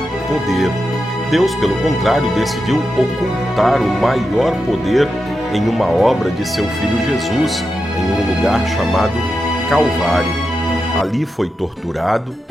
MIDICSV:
0, 0, Header, 1, 6, 480
1, 0, Start_track
1, 0, Key_signature, 4, "major"
1, 0, Tempo, 1073345
1, 53, Time_signature, 12, 3, 24, 8
1, 533, Tempo, 1038062
1, 2933, Tempo, 937500
1, 3413, Tempo, 906344
1, 5369, End_track
2, 0, Start_track
2, 0, Title_t, "Violin section"
2, 0, Program_c, 0, 48
2, 0, Note_on_c, 0, 85, 96
2, 40, Note_on_c, 0, 83, 93
2, 49, Note_off_c, 0, 85, 0
2, 2199, Note_off_c, 0, 83, 0
2, 2934, Note_on_c, 0, 76, 105
2, 3393, Note_off_c, 0, 76, 0
2, 3416, Note_on_c, 0, 78, 98
2, 3656, Note_off_c, 0, 78, 0
2, 3661, Note_on_c, 0, 80, 96
2, 4139, Note_off_c, 0, 80, 0
2, 4147, Note_on_c, 0, 81, 103
2, 4365, Note_on_c, 0, 83, 99
2, 4378, Note_off_c, 0, 81, 0
2, 4835, Note_off_c, 0, 83, 0
2, 4848, Note_on_c, 0, 85, 99
2, 5089, Note_off_c, 0, 85, 0
2, 5089, Note_on_c, 0, 83, 100
2, 5369, Note_off_c, 0, 83, 0
2, 5369, End_track
3, 0, Start_track
3, 0, Title_t, "Violin section"
3, 0, Program_c, 1, 48
3, 0, Note_on_c, 1, 69, 62
3, 0, Note_on_c, 1, 78, 57
3, 40, Note_on_c, 1, 71, 59
3, 42, Note_on_c, 1, 76, 61
3, 46, Note_off_c, 1, 69, 0
3, 46, Note_off_c, 1, 78, 0
3, 159, Note_off_c, 1, 71, 0
3, 160, Note_off_c, 1, 76, 0
3, 166, Note_on_c, 1, 80, 63
3, 167, Note_on_c, 1, 68, 67
3, 284, Note_on_c, 1, 71, 59
3, 288, Note_on_c, 1, 76, 62
3, 291, Note_off_c, 1, 80, 0
3, 292, Note_off_c, 1, 68, 0
3, 409, Note_on_c, 1, 68, 59
3, 409, Note_on_c, 1, 80, 54
3, 410, Note_off_c, 1, 71, 0
3, 412, Note_off_c, 1, 76, 0
3, 529, Note_on_c, 1, 76, 62
3, 530, Note_off_c, 1, 68, 0
3, 530, Note_off_c, 1, 80, 0
3, 530, Note_on_c, 1, 71, 55
3, 643, Note_off_c, 1, 76, 0
3, 644, Note_off_c, 1, 71, 0
3, 646, Note_on_c, 1, 80, 57
3, 648, Note_on_c, 1, 68, 58
3, 768, Note_on_c, 1, 76, 60
3, 769, Note_on_c, 1, 71, 60
3, 770, Note_off_c, 1, 68, 0
3, 770, Note_off_c, 1, 80, 0
3, 881, Note_on_c, 1, 68, 63
3, 882, Note_on_c, 1, 80, 52
3, 890, Note_off_c, 1, 71, 0
3, 890, Note_off_c, 1, 76, 0
3, 995, Note_on_c, 1, 71, 60
3, 999, Note_on_c, 1, 76, 62
3, 1005, Note_off_c, 1, 68, 0
3, 1006, Note_off_c, 1, 80, 0
3, 1113, Note_off_c, 1, 71, 0
3, 1115, Note_off_c, 1, 76, 0
3, 1119, Note_on_c, 1, 68, 57
3, 1119, Note_on_c, 1, 80, 53
3, 1233, Note_on_c, 1, 76, 61
3, 1234, Note_on_c, 1, 71, 61
3, 1242, Note_off_c, 1, 68, 0
3, 1243, Note_off_c, 1, 80, 0
3, 1359, Note_off_c, 1, 76, 0
3, 1359, Note_on_c, 1, 68, 56
3, 1360, Note_off_c, 1, 71, 0
3, 1361, Note_on_c, 1, 80, 56
3, 1476, Note_on_c, 1, 71, 67
3, 1478, Note_on_c, 1, 78, 66
3, 1482, Note_off_c, 1, 68, 0
3, 1483, Note_off_c, 1, 80, 0
3, 1591, Note_off_c, 1, 71, 0
3, 1593, Note_off_c, 1, 78, 0
3, 1594, Note_on_c, 1, 66, 57
3, 1595, Note_on_c, 1, 75, 54
3, 1714, Note_on_c, 1, 78, 65
3, 1717, Note_on_c, 1, 71, 69
3, 1719, Note_off_c, 1, 66, 0
3, 1720, Note_off_c, 1, 75, 0
3, 1838, Note_on_c, 1, 66, 57
3, 1839, Note_off_c, 1, 78, 0
3, 1840, Note_off_c, 1, 71, 0
3, 1841, Note_on_c, 1, 75, 56
3, 1962, Note_off_c, 1, 66, 0
3, 1963, Note_off_c, 1, 75, 0
3, 1969, Note_on_c, 1, 71, 60
3, 1973, Note_on_c, 1, 78, 65
3, 2079, Note_off_c, 1, 71, 0
3, 2081, Note_off_c, 1, 78, 0
3, 2083, Note_on_c, 1, 66, 52
3, 2086, Note_on_c, 1, 75, 55
3, 2205, Note_off_c, 1, 66, 0
3, 2205, Note_on_c, 1, 78, 59
3, 2206, Note_on_c, 1, 71, 64
3, 2207, Note_off_c, 1, 75, 0
3, 2327, Note_off_c, 1, 78, 0
3, 2328, Note_off_c, 1, 71, 0
3, 2335, Note_on_c, 1, 66, 56
3, 2338, Note_on_c, 1, 75, 58
3, 2453, Note_off_c, 1, 66, 0
3, 2455, Note_off_c, 1, 75, 0
3, 2457, Note_on_c, 1, 71, 62
3, 2459, Note_on_c, 1, 78, 55
3, 2568, Note_off_c, 1, 71, 0
3, 2569, Note_off_c, 1, 78, 0
3, 2584, Note_on_c, 1, 75, 58
3, 2586, Note_on_c, 1, 66, 61
3, 2703, Note_off_c, 1, 75, 0
3, 2704, Note_off_c, 1, 66, 0
3, 2710, Note_on_c, 1, 78, 54
3, 2711, Note_on_c, 1, 71, 57
3, 2825, Note_off_c, 1, 78, 0
3, 2826, Note_off_c, 1, 71, 0
3, 2831, Note_on_c, 1, 66, 60
3, 2835, Note_on_c, 1, 75, 64
3, 2940, Note_off_c, 1, 66, 0
3, 2942, Note_off_c, 1, 75, 0
3, 2942, Note_on_c, 1, 76, 75
3, 2945, Note_on_c, 1, 68, 71
3, 3638, Note_off_c, 1, 76, 0
3, 3639, Note_off_c, 1, 68, 0
3, 3670, Note_on_c, 1, 76, 79
3, 3674, Note_on_c, 1, 68, 77
3, 4365, Note_off_c, 1, 76, 0
3, 4367, Note_off_c, 1, 68, 0
3, 4378, Note_on_c, 1, 76, 82
3, 4379, Note_on_c, 1, 68, 92
3, 5078, Note_off_c, 1, 68, 0
3, 5078, Note_off_c, 1, 76, 0
3, 5096, Note_on_c, 1, 76, 74
3, 5100, Note_on_c, 1, 68, 84
3, 5369, Note_off_c, 1, 68, 0
3, 5369, Note_off_c, 1, 76, 0
3, 5369, End_track
4, 0, Start_track
4, 0, Title_t, "Viola section"
4, 0, Program_c, 2, 48
4, 0, Note_on_c, 2, 60, 63
4, 0, Note_on_c, 2, 64, 61
4, 48, Note_off_c, 2, 64, 0
4, 51, Note_off_c, 2, 60, 0
4, 54, Note_on_c, 2, 56, 63
4, 54, Note_on_c, 2, 64, 65
4, 166, Note_off_c, 2, 56, 0
4, 166, Note_off_c, 2, 64, 0
4, 172, Note_on_c, 2, 59, 58
4, 174, Note_on_c, 2, 68, 58
4, 287, Note_on_c, 2, 56, 59
4, 290, Note_on_c, 2, 64, 55
4, 294, Note_off_c, 2, 59, 0
4, 295, Note_off_c, 2, 68, 0
4, 405, Note_on_c, 2, 59, 62
4, 405, Note_on_c, 2, 68, 62
4, 411, Note_off_c, 2, 56, 0
4, 412, Note_off_c, 2, 64, 0
4, 525, Note_on_c, 2, 56, 55
4, 528, Note_off_c, 2, 59, 0
4, 528, Note_off_c, 2, 68, 0
4, 529, Note_on_c, 2, 64, 55
4, 641, Note_off_c, 2, 56, 0
4, 643, Note_off_c, 2, 64, 0
4, 644, Note_on_c, 2, 68, 55
4, 645, Note_on_c, 2, 59, 61
4, 769, Note_off_c, 2, 59, 0
4, 769, Note_off_c, 2, 68, 0
4, 769, Note_on_c, 2, 56, 58
4, 772, Note_on_c, 2, 64, 63
4, 889, Note_on_c, 2, 59, 53
4, 890, Note_off_c, 2, 56, 0
4, 891, Note_off_c, 2, 64, 0
4, 891, Note_on_c, 2, 68, 53
4, 1005, Note_on_c, 2, 56, 59
4, 1006, Note_on_c, 2, 64, 53
4, 1009, Note_off_c, 2, 59, 0
4, 1011, Note_off_c, 2, 68, 0
4, 1118, Note_off_c, 2, 56, 0
4, 1118, Note_off_c, 2, 64, 0
4, 1124, Note_on_c, 2, 59, 53
4, 1126, Note_on_c, 2, 68, 56
4, 1245, Note_off_c, 2, 59, 0
4, 1245, Note_on_c, 2, 64, 54
4, 1246, Note_off_c, 2, 68, 0
4, 1246, Note_on_c, 2, 56, 59
4, 1358, Note_on_c, 2, 68, 56
4, 1361, Note_on_c, 2, 59, 53
4, 1365, Note_off_c, 2, 64, 0
4, 1366, Note_off_c, 2, 56, 0
4, 1481, Note_off_c, 2, 68, 0
4, 1481, Note_on_c, 2, 54, 50
4, 1483, Note_off_c, 2, 59, 0
4, 1485, Note_on_c, 2, 63, 53
4, 1594, Note_off_c, 2, 54, 0
4, 1597, Note_off_c, 2, 63, 0
4, 1598, Note_on_c, 2, 66, 56
4, 1601, Note_on_c, 2, 59, 53
4, 1720, Note_on_c, 2, 54, 59
4, 1721, Note_off_c, 2, 66, 0
4, 1722, Note_off_c, 2, 59, 0
4, 1723, Note_on_c, 2, 63, 63
4, 1842, Note_off_c, 2, 54, 0
4, 1842, Note_on_c, 2, 66, 64
4, 1843, Note_off_c, 2, 63, 0
4, 1845, Note_on_c, 2, 59, 64
4, 1963, Note_off_c, 2, 66, 0
4, 1965, Note_off_c, 2, 59, 0
4, 1971, Note_on_c, 2, 63, 52
4, 1973, Note_on_c, 2, 54, 60
4, 2080, Note_off_c, 2, 63, 0
4, 2081, Note_off_c, 2, 54, 0
4, 2090, Note_on_c, 2, 59, 56
4, 2091, Note_on_c, 2, 66, 55
4, 2209, Note_off_c, 2, 59, 0
4, 2209, Note_off_c, 2, 66, 0
4, 2210, Note_on_c, 2, 54, 65
4, 2210, Note_on_c, 2, 63, 64
4, 2330, Note_off_c, 2, 54, 0
4, 2330, Note_off_c, 2, 63, 0
4, 2341, Note_on_c, 2, 59, 55
4, 2341, Note_on_c, 2, 66, 57
4, 2456, Note_off_c, 2, 59, 0
4, 2457, Note_off_c, 2, 66, 0
4, 2459, Note_on_c, 2, 54, 65
4, 2460, Note_on_c, 2, 63, 61
4, 2569, Note_off_c, 2, 54, 0
4, 2570, Note_off_c, 2, 63, 0
4, 2573, Note_on_c, 2, 59, 55
4, 2574, Note_on_c, 2, 66, 54
4, 2697, Note_off_c, 2, 59, 0
4, 2698, Note_off_c, 2, 66, 0
4, 2701, Note_on_c, 2, 54, 61
4, 2701, Note_on_c, 2, 63, 62
4, 2821, Note_off_c, 2, 54, 0
4, 2821, Note_off_c, 2, 63, 0
4, 2824, Note_on_c, 2, 59, 59
4, 2825, Note_on_c, 2, 66, 60
4, 2933, Note_off_c, 2, 59, 0
4, 2936, Note_off_c, 2, 66, 0
4, 2938, Note_on_c, 2, 64, 76
4, 2939, Note_on_c, 2, 59, 68
4, 3636, Note_off_c, 2, 59, 0
4, 3636, Note_off_c, 2, 64, 0
4, 3656, Note_on_c, 2, 59, 71
4, 3658, Note_on_c, 2, 64, 72
4, 4359, Note_off_c, 2, 59, 0
4, 4359, Note_off_c, 2, 64, 0
4, 4374, Note_on_c, 2, 64, 73
4, 4376, Note_on_c, 2, 59, 68
4, 5076, Note_off_c, 2, 64, 0
4, 5077, Note_off_c, 2, 59, 0
4, 5089, Note_on_c, 2, 59, 77
4, 5090, Note_on_c, 2, 64, 75
4, 5369, Note_off_c, 2, 59, 0
4, 5369, Note_off_c, 2, 64, 0
4, 5369, End_track
5, 0, Start_track
5, 0, Title_t, "Cello section"
5, 0, Program_c, 3, 48
5, 0, Note_on_c, 3, 69, 99
5, 48, Note_on_c, 3, 68, 68
5, 49, Note_off_c, 3, 69, 0
5, 709, Note_off_c, 3, 68, 0
5, 762, Note_on_c, 3, 69, 85
5, 1223, Note_off_c, 3, 69, 0
5, 1238, Note_on_c, 3, 68, 74
5, 1476, Note_on_c, 3, 66, 86
5, 1481, Note_off_c, 3, 68, 0
5, 1956, Note_on_c, 3, 64, 72
5, 1960, Note_off_c, 3, 66, 0
5, 2199, Note_on_c, 3, 63, 85
5, 2202, Note_off_c, 3, 64, 0
5, 2693, Note_off_c, 3, 63, 0
5, 2694, Note_on_c, 3, 61, 68
5, 2927, Note_off_c, 3, 61, 0
5, 2930, Note_on_c, 3, 52, 78
5, 3391, Note_off_c, 3, 52, 0
5, 3413, Note_on_c, 3, 54, 77
5, 3649, Note_off_c, 3, 54, 0
5, 3656, Note_on_c, 3, 56, 76
5, 4137, Note_off_c, 3, 56, 0
5, 4139, Note_on_c, 3, 57, 81
5, 4373, Note_off_c, 3, 57, 0
5, 4376, Note_on_c, 3, 59, 96
5, 4850, Note_off_c, 3, 59, 0
5, 4853, Note_on_c, 3, 61, 85
5, 5086, Note_on_c, 3, 59, 93
5, 5091, Note_off_c, 3, 61, 0
5, 5369, Note_off_c, 3, 59, 0
5, 5369, End_track
6, 0, Start_track
6, 0, Title_t, "Double bass section"
6, 0, Program_c, 4, 48
6, 0, Note_on_c, 4, 33, 94
6, 52, Note_off_c, 4, 33, 0
6, 53, Note_on_c, 4, 35, 73
6, 2816, Note_off_c, 4, 35, 0
6, 2938, Note_on_c, 4, 40, 73
6, 5369, Note_off_c, 4, 40, 0
6, 5369, End_track
0, 0, End_of_file